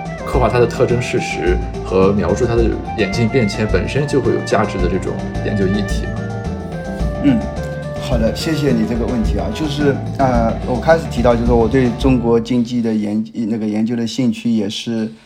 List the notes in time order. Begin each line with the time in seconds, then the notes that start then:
Already playing: E2 E3 A#3 D4 G4
0.05 E5, muted cavaquinho stroke, pandeiro, tamborim, maracas, surdo
0.18 A#3 D4 G4 A#4 C5 D5 E5, pandeiro, maracas, surdo
0.33 E3, muted cavaquinho stroke, pandeiro, tamborim, maracas, surdo
0.48 A#3 D4 G4 A#4 D5 E5, pandeiro, tamborim, maracas
0.61 G4 A#4 D5 E5, pandeiro
0.75 A3 C4 G4 A#4 D5 E5, pandeiro, tamborim, maracas, surdo
0.90 E2 E3 A4 C5 E5 G5, pandeiro, tamborim, maracas, surdo
1.05 C5 E5 G5, pandeiro, maracas
1.17 G5, pandeiro, maracas
1.30 A3 C4 G4 C5 E5 G5, pandeiro, tamborim, maracas, surdo
1.45 A1 E3, pandeiro, maracas, surdo
1.60 C5 E5 G5, pandeiro, maracas
1.72 A3 C4 G4 A4 C5 E5 G5, pandeiro, tamborim, maracas
1.85 A4 C5 E5 G5, pandeiro, maracas, surdo
2.01 D2 D3 A3 C4 F4 A4 C5 D5, pandeiro, tamborim, maracas, surdo
2.17 A4 C5 D5, pandeiro, maracas
2.28 C5, muted cavaquinho stroke, pandeiro, tamborim, maracas, surdo
2.42 A3 C4 F4 A4 C5 D5, pandeiro, maracas, surdo
2.56 F2 A2, muted cavaquinho stroke, pandeiro, tamborim, maracas, surdo
2.71 A3 C4 F4 A4 C5 D5, pandeiro, tamborim, maracas
2.84 F4 A4 C5 D5 G5, pandeiro
2.97 A3 D4 F4 A4 C5 D5 F5, pandeiro, tamborim, maracas, surdo
3.11 A#1 A#2 A#4 D5 F5 A5, pandeiro, tamborim, maracas, surdo
3.26 D5 F5 A5, pandeiro, maracas
3.41 pandeiro
3.52 A3 D4 F4 D5 E5 F5 A5, pandeiro, tamborim, maracas, surdo
3.68 A#2 F3, pandeiro, maracas, surdo
3.82 A3 D4 F4 D5 F5 A5, pandeiro, maracas
3.95 A#4 D5 F5 A5, pandeiro, tamborim
4.08 D5 F5 A5, pandeiro, maracas, surdo
4.22 A#1 A#2 G3 D4 F4 A#4 D5 G5, pandeiro, tamborim, maracas, surdo
4.36 A#4 D5 G5, pandeiro, maracas
4.49 G3 D4 F4 C5, muted cavaquinho stroke, pandeiro, tamborim
4.62 A#4 D5 G5, pandeiro, maracas, surdo
4.78 A#1 A#2 G3 D4 F4, muted cavaquinho stroke, pandeiro, tamborim, maracas, surdo
4.92 A#4 D5 G5, pandeiro, tamborim, maracas
5.04 F4 A#4 D5 G5, pandeiro, maracas
5.17 G3 D4 E4 A#4 D5 G5, pandeiro, tamborim, maracas, surdo
5.34 A1 A2 D4 A4 E5 G5, pandeiro, tamborim, maracas, surdo
5.49 A4 E5 G5, pandeiro, maracas
5.61 G4, pandeiro, maracas
5.73 G3 D4 E4 A4 E5 G5, pandeiro, tamborim, maracas, surdo
5.90 A2 E3 A4, pandeiro, maracas, surdo
6.05 A4 E5 G5, pandeiro, maracas
6.16 G3 D4 E4 A4 A#4 E5 G5, pandeiro, tamborim, maracas
6.30 A4 E5 G5, pandeiro, maracas, surdo
6.44 E2 A2 G3 D4 E4 A4 E5 G5, pandeiro, tamborim, maracas, surdo
6.60 A4 E5 G5, pandeiro, maracas
6.72 C5, muted cavaquinho stroke, pandeiro, tamborim, surdo
6.85 G3 D4 E4 A4 E5 G5, pandeiro, maracas, surdo
6.99 C#2 E3 D5, muted cavaquinho stroke, pandeiro, tamborim, maracas, surdo
7.15 G3 D4 E4 A4 E5 G5, pandeiro, tamborim, maracas
7.27 D4 A4 E5 G5, pandeiro
7.41 A3 C4 F4 A4 E5 G5, pandeiro, tamborim, maracas, surdo
7.56 D2 D3 F4 A4 C5 D5, pandeiro, tamborim, maracas, surdo
7.71 A4 C5 D5, pandeiro, maracas
7.83 D5, pandeiro
7.96 D2 A3 C4 F4 A4 C5 D5, pandeiro, tamborim, maracas
8.11 D2 A2 C5, pandeiro, maracas, surdo
8.27 A4 C5 D5, pandeiro, tamborim, maracas
8.39 A3 C4 F4 A4 A#4 C5 D5, pandeiro, tamborim
8.52 D#2 A4 C5 D5, pandeiro, maracas
8.67 E2 E3 B3 D4 E4 G#4 B4 D5, pandeiro, maracas, surdo
8.81 G#4 B4 D5, pandeiro, tamborim, maracas
8.95 muted cavaquinho stroke, pandeiro, tamborim, surdo
9.07 B1 B3 D4 G#4 B4 D5, pandeiro, tamborim, maracas
9.22 E2 B2, muted cavaquinho stroke, pandeiro, maracas, surdo
9.37 G#4 B4 D5, pandeiro, tamborim, maracas
9.50 B3 D4 E4 G#4 B4 D5, pandeiro
9.62 B1 G#4 B4 D5, pandeiro, tamborim, maracas
9.79 A1 A2 G3 C4 E4 A4 C5 E5 G5, pandeiro, tamborim, maracas, surdo
9.94 C5 E5 G5, pandeiro, maracas
10.06 pandeiro
10.19 A1 G3 C4 E4 C5 E5 G5, pandeiro, tamborim, maracas
10.34 A1 E3, pandeiro, maracas, surdo
10.49 C5 E5 G5, pandeiro, tamborim, maracas
10.61 G3 C4 E4 A4 C5 E5 G5, pandeiro, tamborim
10.74 C2 C5 E5 G5, pandeiro, maracas
10.90 D2 D3 C4 F4 A4 C5 D5, pandeiro, maracas, surdo
11.04 A4 C5 D5, pandeiro, tamborim, maracas
11.17 C4 F4 A4, pandeiro, tamborim, maracas, surdo
11.29 A1 A4 C5 D5, pandeiro, tamborim, maracas
11.45 D2 A2 C4 F4 A4, muted cavaquinho stroke, pandeiro, maracas, surdo
11.60 C4 F4 A4 C5 D5, pandeiro, tamborim, maracas
11.73 F4 A4 C5 D5, pandeiro, maracas
11.85 D2 A4 C5 D5, pandeiro, tamborim, maracas
12.01 D2 D3 C4 F4 A4 C5 D5, surdo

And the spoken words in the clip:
刻画它的特征事实和描述它的演进变迁本身就会有价值的这种研究议题吗？嗯，好的，谢谢你这个问题啊，就是呃，我开始提到就是说我对中国经济的研那个研究的兴趣也是